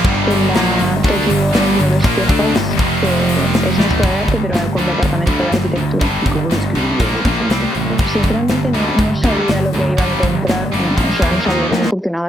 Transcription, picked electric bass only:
\new Staff \with { instrumentName = "Picked electric bass" } { \clef bass \time 4/4 \key g \minor \tempo 4 = 121 g,,4 bes,,8 g,,8 d,8 g,,8 g,,8 g,,8 | bes,,8 d,8 g,,8 f,,2 a,,8 | g,,4 g,,8 d,8 g,,8 d,8 g,,8 d,8 | g,,8 g,,8 g,,8 c,8 bes,,8 bes,,8 c,8 a,,8 |
g,,4 g,,8 d,8 g,,8 d,8 g,,8 d,8 | g,,8 g,,8 g,,8 g,,8 bes,,8 e,8 ees,8 ees8 | }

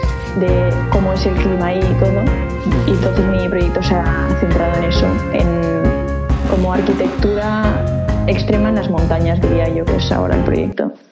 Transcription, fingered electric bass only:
\new Staff \with { instrumentName = "Fingered electric bass" } { \clef bass \time 4/4 \key f \minor \tempo 4 = 67 r8 bes,,8 des,8 r8 bes,,8 des,16 r16 bes,,8 aes,,16 r16 | r16 des,16 des,8 des,16 des,16 f,16 r8. des,8 des,8 r8 | r8 f,,8 aes,,8 r8 f,,8 aes,,16 r16 f,,8 g,,16 r16 | }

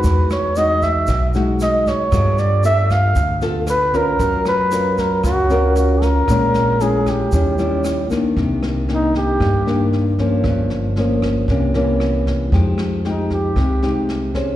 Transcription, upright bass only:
\new Staff \with { instrumentName = "Upright bass" } { \clef bass \time 4/4 \key e \lydian \tempo 4 = 115 e,2 b,,2 | g,2 d,2 | fis,2 cis,2 | ais,,2 dis,2 |
\key c \minor c,2 g,2 | g,,2 c,2 | f,2 c,2 | }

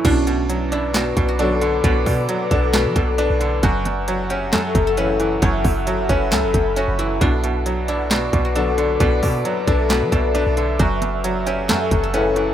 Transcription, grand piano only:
\new Staff \with { instrumentName = "Grand piano" } { \clef bass \time 4/4 \key b \minor \tempo 4 = 134 b,8 b,8 fis8 d'8 b,8 b,8 d'8 d8 | b,8 b,8 fis8 d'8 b,8 b,8 d'8 d8 | fis,8 fis,8 fis8 cis'8 fis,8 fis,8 cis'8 e8 | fis,8 fis,8 fis8 cis'8 fis,8 fis,8 cis'8 e8 |
b,8 b,8 fis8 d'8 b,8 b,8 d'8 d8 | b,8 b,8 fis8 d'8 b,8 b,8 d'8 d8 | fis,8 fis,8 fis8 cis'8 fis,8 fis,8 cis'8 e8 | }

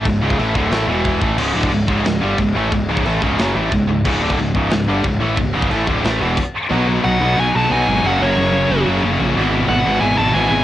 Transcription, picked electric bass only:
\new Staff \with { instrumentName = "Picked electric bass" } { \clef bass \time 4/4 \key cis \minor \tempo 4 = 180 cis,,8 cis,,8 a,,8 d,,8 a,,8 e,,4 a,,8 | cis,,8 d,,8 cis,,8 cis,,8 cis,,8 g,,8 cis,,8 a,,8 | cis,,8 cis,,8 a,,8 cis,,8 fis,,8 a,,8 cis,,8 cis,,8 | cis,,8 d,,8 cis,,8 cis,,8 cis,,8 g,,8 cis,,8 a,,8 |
cis,,8 cis,,8 a,,8 d,,8 a,,8 e,,8 r4 | b,,4 b,,8 b,,8 b,,8 b,,8 b,,8 gis,,8 | fis,,8 fis,,8 fis,,4 fis,,8 fis,,8 fis,,8 ais,,8 | gis,,4 gis,,8 gis,,8 gis,,8 gis,,8 gis,,8 gis,,8 | }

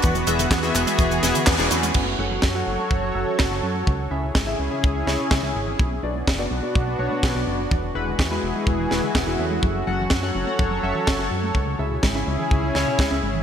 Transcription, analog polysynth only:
\new Staff \with { instrumentName = "Analog polysynth" } { \time 4/4 \key fis \minor \tempo 4 = 125 r8 <e b fis' gis' e''>16 r8 <e b fis' gis' e''>8 <e b fis' gis' e''>8. <e b fis' gis' e''>16 r8 <e b fis' gis' d''>16 <a cis' fis' b'>8~ | <a cis' fis' b'>8 <fis cis' fis' a' fis''>16 r8 <fis cis' fis' a' fis''>8 <fis cis' fis' a' fis''>8. <fis cis' fis' a' e''>8. <fis cis' fis' a' fis''>8 r16 | r8 <cis cis' e' gis' e''>16 r8 <cis cis' e' gis' e''>8 <cis cis' e' gis' e''>8. <cis cis' e' gis' cis''>8. <cis cis' e' gis' e''>8 r16 | r8 <b, b d' fis' d''>16 r8 <b, b d' fis' d''>8 <b, b d' fis' d''>8. <b, b d' fis' cis''>8. <b, b d' fis' d''>8 r16 |
r8 <gis e' fis' b'>16 r8 <gis e' fis' b'>8 <gis e' fis' b'>8. <gis e' fis' b'>16 r8 <gis e' fis' gis'>16 <fis cis' fis' a' e''>8~ | <fis cis' fis' a' e''>8 <fis cis' fis' a' fis''>16 r8 <fis cis' fis' a' fis''>8 <fis cis' fis' a' fis''>8. <fis cis' fis' a' e''>8. <fis cis' fis' a' fis''>8 r16 | r8 <cis cis' e' gis' e''>16 r8 <cis cis' e' gis' e''>8 <cis cis' e' gis' e''>8. <cis cis' e' gis' cis''>8. <cis cis' e' gis' e''>8 r16 | }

